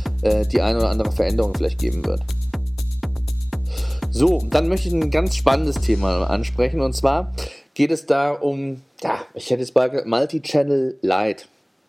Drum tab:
CC |----------------|----------------|--------------x-|----------------|
SH |xxxxxxxxxxxxxxxx|xxxxxxxxxxxxxxxx|xxxxxxxxxxxxxx--|----------------|
BD |o---o---o---o---|o---o---o---o---|o---o---o---o-o-|----------------|

CC |----------------|
SH |----------------|
BD |----------------|